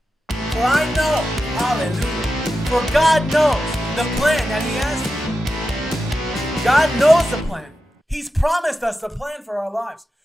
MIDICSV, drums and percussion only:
0, 0, Header, 1, 2, 480
1, 0, Start_track
1, 0, Key_signature, 0, "minor"
1, 0, Tempo, 431034
1, 341, Time_signature, 4, 2, 24, 8
1, 8928, End_track
2, 0, Start_track
2, 0, Title_t, "Drums"
2, 342, Note_on_c, 9, 36, 107
2, 342, Note_on_c, 9, 49, 65
2, 453, Note_off_c, 9, 36, 0
2, 454, Note_off_c, 9, 49, 0
2, 582, Note_on_c, 9, 36, 105
2, 693, Note_off_c, 9, 36, 0
2, 820, Note_on_c, 9, 49, 64
2, 832, Note_on_c, 9, 38, 101
2, 931, Note_off_c, 9, 49, 0
2, 943, Note_off_c, 9, 38, 0
2, 1062, Note_on_c, 9, 36, 105
2, 1076, Note_on_c, 9, 38, 33
2, 1173, Note_off_c, 9, 36, 0
2, 1188, Note_off_c, 9, 38, 0
2, 1301, Note_on_c, 9, 49, 65
2, 1412, Note_off_c, 9, 49, 0
2, 1538, Note_on_c, 9, 36, 108
2, 1649, Note_off_c, 9, 36, 0
2, 1773, Note_on_c, 9, 49, 65
2, 1785, Note_on_c, 9, 38, 111
2, 1885, Note_off_c, 9, 49, 0
2, 1897, Note_off_c, 9, 38, 0
2, 2146, Note_on_c, 9, 38, 34
2, 2253, Note_on_c, 9, 36, 105
2, 2253, Note_on_c, 9, 49, 65
2, 2257, Note_off_c, 9, 38, 0
2, 2364, Note_off_c, 9, 36, 0
2, 2364, Note_off_c, 9, 49, 0
2, 2494, Note_on_c, 9, 36, 102
2, 2606, Note_off_c, 9, 36, 0
2, 2735, Note_on_c, 9, 49, 60
2, 2747, Note_on_c, 9, 38, 106
2, 2846, Note_off_c, 9, 49, 0
2, 2858, Note_off_c, 9, 38, 0
2, 2969, Note_on_c, 9, 36, 105
2, 3080, Note_off_c, 9, 36, 0
2, 3208, Note_on_c, 9, 36, 111
2, 3210, Note_on_c, 9, 49, 60
2, 3320, Note_off_c, 9, 36, 0
2, 3321, Note_off_c, 9, 49, 0
2, 3690, Note_on_c, 9, 49, 62
2, 3702, Note_on_c, 9, 38, 121
2, 3801, Note_off_c, 9, 49, 0
2, 3813, Note_off_c, 9, 38, 0
2, 3926, Note_on_c, 9, 36, 113
2, 4038, Note_off_c, 9, 36, 0
2, 4165, Note_on_c, 9, 36, 105
2, 4166, Note_on_c, 9, 49, 60
2, 4276, Note_off_c, 9, 36, 0
2, 4278, Note_off_c, 9, 49, 0
2, 4642, Note_on_c, 9, 49, 58
2, 4654, Note_on_c, 9, 38, 110
2, 4753, Note_off_c, 9, 49, 0
2, 4766, Note_off_c, 9, 38, 0
2, 4886, Note_on_c, 9, 36, 101
2, 4905, Note_on_c, 9, 38, 33
2, 4997, Note_off_c, 9, 36, 0
2, 5017, Note_off_c, 9, 38, 0
2, 5126, Note_on_c, 9, 49, 70
2, 5238, Note_off_c, 9, 49, 0
2, 5371, Note_on_c, 9, 36, 114
2, 5482, Note_off_c, 9, 36, 0
2, 5617, Note_on_c, 9, 49, 68
2, 5629, Note_on_c, 9, 38, 112
2, 5728, Note_off_c, 9, 49, 0
2, 5740, Note_off_c, 9, 38, 0
2, 6093, Note_on_c, 9, 36, 113
2, 6093, Note_on_c, 9, 49, 66
2, 6204, Note_off_c, 9, 49, 0
2, 6205, Note_off_c, 9, 36, 0
2, 6337, Note_on_c, 9, 36, 110
2, 6448, Note_off_c, 9, 36, 0
2, 6584, Note_on_c, 9, 49, 62
2, 6596, Note_on_c, 9, 38, 102
2, 6695, Note_off_c, 9, 49, 0
2, 6707, Note_off_c, 9, 38, 0
2, 6817, Note_on_c, 9, 36, 109
2, 6929, Note_off_c, 9, 36, 0
2, 7074, Note_on_c, 9, 38, 62
2, 7186, Note_off_c, 9, 38, 0
2, 7313, Note_on_c, 9, 38, 82
2, 7425, Note_off_c, 9, 38, 0
2, 7438, Note_on_c, 9, 38, 73
2, 7545, Note_off_c, 9, 38, 0
2, 7545, Note_on_c, 9, 38, 91
2, 7656, Note_off_c, 9, 38, 0
2, 7785, Note_on_c, 9, 38, 105
2, 7897, Note_off_c, 9, 38, 0
2, 7913, Note_on_c, 9, 38, 87
2, 8019, Note_on_c, 9, 36, 108
2, 8021, Note_on_c, 9, 57, 88
2, 8024, Note_off_c, 9, 38, 0
2, 8131, Note_off_c, 9, 36, 0
2, 8132, Note_off_c, 9, 57, 0
2, 8928, End_track
0, 0, End_of_file